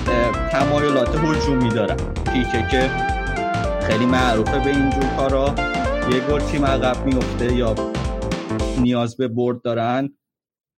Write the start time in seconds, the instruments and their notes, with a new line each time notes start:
0.06 analog synth bass C2, fm electric piano A#3 D4 F4 C5, analog synth lead C5, kick, closed hi-hat
0.24 closed hi-hat
0.33 analog synth bass C2, analog synth lead E5, kick, closed hi-hat
0.51 closed hi-hat
0.60 analog synth bass A#1, analog synth lead D5, snare, closed hi-hat
0.78 closed hi-hat
0.89 fm electric piano A#3 D4 F4 C5, closed hi-hat
1.06 analog synth bass C2, fm electric piano A#3 D4 F4 C5, kick, closed hi-hat
1.16 analog synth bass D2, analog synth lead A#4, closed hi-hat
1.34 analog synth bass D2, snare, closed hi-hat
1.44 kick, closed hi-hat
1.61 analog synth bass A#1, closed hi-hat
1.71 closed hi-hat, high tom
1.88 analog synth bass C2, closed hi-hat
1.98 analog synth bass D#1, closed hi-hat, mid tom
2.16 analog synth bass E1, closed hi-hat, floor tom
2.26 analog synth bass F1, analog synth pad F3 C4 G4 A4 E5, fm electric piano G3 E4 F4 A4, analog synth lead G5, kick, closed hi-hat
2.44 closed hi-hat
2.54 analog synth bass F1, closed hi-hat
2.71 kick, closed hi-hat
2.81 analog synth bass E1, snare, closed hi-hat
2.98 closed hi-hat
3.09 kick, closed hi-hat
3.26 analog synth bass G1, closed hi-hat
3.36 analog synth bass A1, fm electric piano G3 E4 F4 A4, analog synth lead F5, closed hi-hat
3.54 analog synth bass A1, snare, closed hi-hat
3.64 analog synth lead D5, kick, closed hi-hat
3.81 analog synth bass F1, closed hi-hat
3.91 analog synth lead C5, snare, closed hi-hat
4.09 analog synth bass F2, closed hi-hat
4.19 fm electric piano G3 E4 F4 A4, kick, open hi-hat
4.37 analog synth bass A1, closed hi-hat
4.46 analog synth bass A#1, analog synth pad A#3 D4 A4, fm electric piano A#3 D4 A4 C5, analog synth lead G5, kick, closed hi-hat
4.64 closed hi-hat
4.74 analog synth bass A#1, closed hi-hat
4.91 kick, closed hi-hat
5.02 analog synth bass A1, snare, closed hi-hat
5.19 closed hi-hat
5.29 kick, closed hi-hat
5.46 analog synth bass A#1, kick, closed hi-hat
5.57 analog synth bass C2, fm electric piano A#3 D4 A4 C5, analog synth lead F5, closed hi-hat
5.74 analog synth bass C2, snare, closed hi-hat
5.84 analog synth lead D5, kick, closed hi-hat
6.02 analog synth bass A1, closed hi-hat
6.12 snare, closed hi-hat
6.30 analog synth bass A#1, kick, closed hi-hat
6.39 analog synth bass G1, fm electric piano A#3 D4 A4 C5, open hi-hat
6.57 analog synth bass G#1, closed hi-hat
6.67 analog synth bass A1, analog synth pad G3 C4, fm electric piano A3 E4 G4 C5, kick, closed hi-hat
6.84 closed hi-hat
6.94 analog synth bass A1, closed hi-hat
7.11 kick, closed hi-hat
7.21 analog synth bass G1, snare, closed hi-hat
7.39 closed hi-hat
7.49 kick, closed hi-hat
7.67 analog synth bass A1, closed hi-hat
7.77 analog synth bass C2, fm electric piano A3 E4 G4 C5, closed hi-hat
7.95 analog synth bass C2, snare, closed hi-hat
8.04 kick, closed hi-hat
8.22 analog synth bass A1, closed hi-hat
8.31 snare, closed hi-hat
8.49 analog synth bass A2, closed hi-hat
8.59 fm electric piano A3 E4 G4 C5, kick, open hi-hat
8.78 analog synth bass B1, closed hi-hat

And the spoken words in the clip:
تمایلات هجومی دارن. پیکه که خیلی معروفه به اینجور کارا. یه گل تیم عقب میفته یا نیاز به برد دارن.